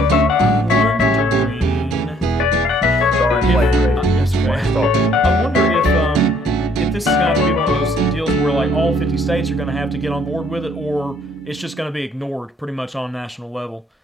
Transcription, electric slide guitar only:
0.00 D5
0.12 C#5 E5
0.29 D5 F#5
0.70 C#5 E5
1.00 C#5 E5
1.18 A4 C#5
2.40 B4 D5
2.65 F5
2.69 D5 F#5
2.83 B4 E5
3.01 A4 C#5
3.13 G#4 C#5
3.30 F#4 B4
3.62 F#4 A4
4.82 A4 C#5
5.13 D5 F#5
5.55 C#5 E5
5.74 A4 C#5
5.86 A4 D5
7.06 D5 F#5
7.27 B4 D5
7.39 A4 C#5
7.56 B4 D5
7.68 A4 D5
8.28 A4

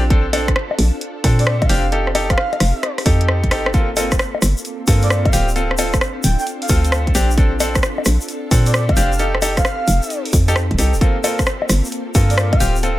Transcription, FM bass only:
Already playing: A#1
0.79 A#1
1.24 A#2
1.70 F1
2.60 F1
3.06 F2
3.51 G1
4.42 G1
4.88 G2
5.33 D1
6.24 D1
6.69 D2
7.15 A#1
8.06 A#1
8.51 A#2
8.97 F1
9.88 F1
10.33 F2
10.71 D#1
10.78 C2
10.94 D#1
11.69 G1
12.15 G2
12.60 D1

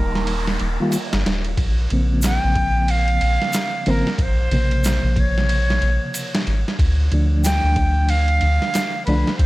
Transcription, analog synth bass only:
Already playing: D#1
0.61 D#1
1.13 G1
1.26 D#1
1.58 A#1
1.91 A#1
2.44 A#1
3.22 A#1
3.87 G#1
4.19 A#1
4.51 A#1
5.03 A#1
5.82 A#1
6.47 G#1
6.79 D2
7.12 D2
7.64 D2
8.42 D2
9.07 C2
9.40 D2

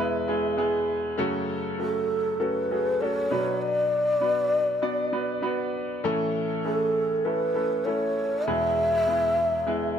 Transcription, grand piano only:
Already playing: E2 B2 G#3 F#4 G#4
0.00 B3 E4 B4
0.28 G#3 B3 E4 G#4
0.57 G#3 B3 E4 G#4
1.18 F#2 C#3 A3 C#4 F#4 A4
1.79 A3 C#4 F#4 A4
2.40 A3 C#4 F#4 A4
2.71 A3 C#4 F#4 G#4
3.01 A3 C#4 F#4 A4
3.31 B2 F#3 B3 D4 F#4 B4
4.21 B3 D4 F#4 B4
4.82 B3 D4 F#4 D5
5.12 B3 D4 F#4 B4
5.42 B3 D4 F#4 B4
6.04 A2 E3 A3 C#4 E4 A4
6.65 A3 C#4 E4 G#4
6.72 A4
7.25 A3 C#4 E4 A4
7.54 A3 C#4 E4 A4
7.86 A3 C#4 E4 A4
8.47 E2 B2 G#3 B3 E4 G#4
9.07 G#3 B3 E4 G#4
9.67 G#3 B3 E4 G#4

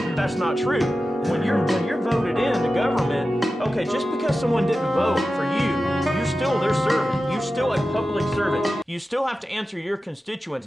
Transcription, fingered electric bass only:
0.18 F#1
0.62 G1
1.26 G#1
2.12 A#1
2.99 B1
4.30 D#2
4.98 F2
5.61 F2
6.48 muted fingered electric bass stroke
6.70 D#2
6.92 muted fingered electric bass stroke
7.14 C#2
7.59 F1
7.78 F#1
8.21 F#1

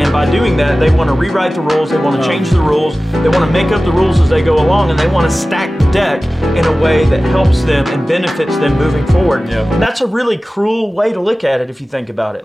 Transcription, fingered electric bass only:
Already playing: E1
0.47 B1
2.52 A1
2.93 A1
3.76 E1
4.57 C#2
5.80 E1
6.22 E1
7.04 B1
8.68 B1
9.09 A1
9.51 A1

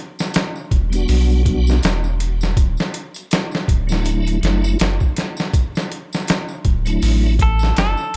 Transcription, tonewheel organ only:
0.90 G3 B3 D4
0.95 F#4
1.43 G3 B3 D4
1.48 F#4
3.87 F#3 A3 D4
3.92 E4
4.41 F#3 A3 D4
4.46 E4
6.85 F#3 A3 D4
6.90 E4

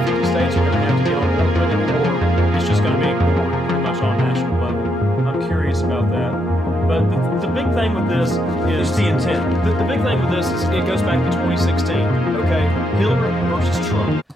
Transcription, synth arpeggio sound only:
0.07 F3
0.23 F2
0.40 F2
0.56 F2
0.73 G#2
0.89 C3
1.05 F3
1.22 F2
1.38 F2
1.55 F2
1.71 G#2
1.88 C3
2.04 F3
2.21 F2
2.37 F2
2.54 F2
2.70 G#2
2.87 C3
3.03 F3
3.20 F2
3.36 F2
3.53 C3
3.69 F3
3.86 F3
4.02 G#2
4.19 C3
4.35 C4
4.52 F2
4.68 F2
4.85 F2
5.01 G#2
5.18 C3
5.34 F3
5.51 F2
5.67 F2
5.84 F2
6.00 G#2
6.17 C3
6.33 F3
6.50 F2
6.66 F2
6.82 F2
6.99 G#2
7.15 C3
7.32 F3
7.48 F2
7.65 F2
7.82 F2
7.98 G#2
8.15 C3
8.31 F3
8.47 F2
8.64 F2
8.80 F2
8.97 G#2
9.13 C3
9.30 F3
9.46 F2
9.63 F2
9.79 F2
9.96 G#2
10.12 C3
10.29 F3
10.45 F2
10.62 F2
10.78 F2
10.95 G#2
11.11 C3
11.28 F3
11.44 F2
11.61 F2
11.77 F2
11.94 G#2
12.10 C3
12.27 F3
12.43 F2
12.60 F2
12.76 F2
12.93 G#2
13.09 C3
13.25 F3
13.42 F2
13.58 F2
13.75 F2
13.91 G#2
14.08 D#3

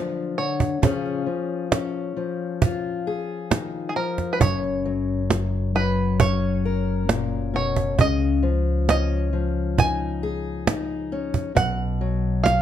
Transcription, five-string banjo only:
Already playing: D5
0.38 C#5
3.89 G#4
3.96 A#4
4.33 B4
4.41 C#5
5.76 B4
6.20 C#5
7.56 C#5
8.01 D#5
8.90 D#5
9.80 G#5
11.57 F#5
12.44 F5

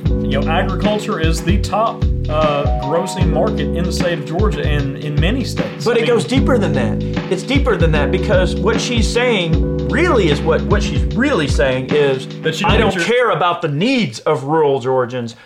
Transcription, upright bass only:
0.06 G#1
1.49 F#1
2.02 E1
3.22 C#2
4.65 B1
5.18 G#1
6.38 G#1
7.81 F#1
7.95 C#2
8.34 C#2
9.53 C#2
10.97 D#2
12.69 G#1

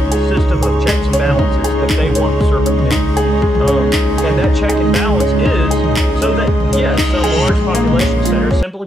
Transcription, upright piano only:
Already playing: G#3 C#4 D#4
0.11 G#4
0.37 D#4
0.62 G#4
0.88 G#3
1.13 C#4
1.39 D#4
1.64 G#4
1.90 D#4
2.15 C#4
2.40 G#3
2.66 C#4
2.91 D#4
3.17 G#4
3.42 G#3
3.67 C#4
3.93 D#4
4.18 G#4
4.44 D#4
4.69 G#4
4.94 G#3
5.20 C#4
5.45 D#4
5.71 G#4
5.96 D#4
6.22 C#4
6.47 G#3
6.73 C#4
6.98 D#4
7.24 G#4
7.49 G#3
7.74 A#3
8.00 C#4
8.25 F4
8.50 C#4

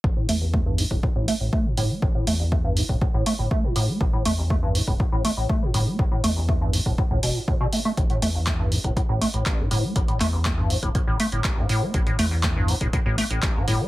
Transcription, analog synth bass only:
0.04 A1
0.29 E2
0.91 E1
1.16 A1
1.40 A1
1.78 G1
2.02 A1
2.27 E2
2.89 E1
3.14 A1
3.39 G1
3.64 A1
4.01 A1
4.26 E2
4.88 E1
5.12 A1
5.37 A1
5.74 G1
5.99 A1
6.24 E2
6.86 E1
7.11 C#2
7.23 E1
7.97 A1
8.22 E2
8.84 E1
9.09 A1
9.34 A1
9.71 G1
9.96 A1
10.21 E2
10.83 E1
11.08 A1
11.32 G1
11.57 A1
11.94 A1
12.19 E2
12.81 E1
13.06 A1
13.31 A1
13.68 G1

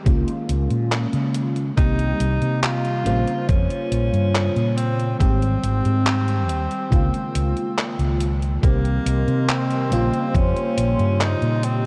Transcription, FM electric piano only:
0.05 D#3 G#3 A#3 C#4 F4
1.77 D#3 G3 A#3 C4 G4
3.04 C#3 G3 A#3 F4 C5
5.19 D#3 G3 G#3 C4 G4
6.90 C#3 D#3 G#3 A#3 F4
8.62 D#3 G3 A#3 C4 G4
9.90 C#3 G3 A#3 F4 C5

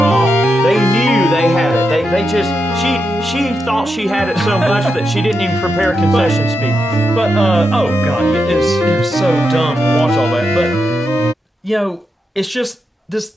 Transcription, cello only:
Already playing: G#2
0.12 A#2
0.43 C3
0.75 C3
1.07 C#3
1.39 C3
1.72 A#2
2.05 F2
4.19 F2
4.35 G#2
4.50 A#2
4.66 C3
4.99 A#2
5.31 G#2
5.47 G2
5.63 F2
5.79 D#2
5.95 G2
6.27 A2
6.59 A#2
6.91 A2
7.23 G#2
7.87 G2
8.19 F2
8.50 D#2
8.66 G2
8.82 G#2
8.98 A#2
9.13 C3
9.76 B2
10.09 A2
10.41 G2
10.57 F2
10.73 A2
10.89 B2
11.05 C3
11.21 A#2

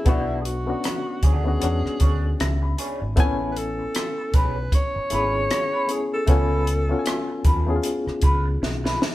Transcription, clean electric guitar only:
0.05 F#4 A4 D5
0.67 muted clean electric guitar stroke
1.07 muted clean electric guitar stroke
1.23 F#4 A4 D5
1.45 muted clean electric guitar stroke
1.62 muted clean electric guitar stroke
1.85 muted clean electric guitar stroke
2.00 D4 G#4 C#5
2.23 muted clean electric guitar stroke
2.62 muted clean electric guitar stroke
2.78 D4 G#4 C#5
3.00 muted clean electric guitar stroke
3.17 C#4 G#4 B4
3.79 muted clean electric guitar stroke
4.18 muted clean electric guitar stroke
4.34 C#4 G#4 B4
4.57 muted clean electric guitar stroke
4.73 muted clean electric guitar stroke
4.95 muted clean electric guitar stroke
5.11 C#4 G#4 B4
5.34 muted clean electric guitar stroke
5.50 muted clean electric guitar stroke
5.73 C#4 G#4 B4
5.89 muted clean electric guitar stroke
6.12 muted clean electric guitar stroke
6.28 F4 A4 B4
6.89 muted clean electric guitar stroke
7.28 muted clean electric guitar stroke
7.45 F4 A4 B4
7.67 muted clean electric guitar stroke
7.84 muted clean electric guitar stroke
8.06 muted clean electric guitar stroke
8.23 F4 A4 B4
8.46 muted clean electric guitar stroke
8.62 muted clean electric guitar stroke
8.84 F4 A4 B4
9.00 muted clean electric guitar stroke

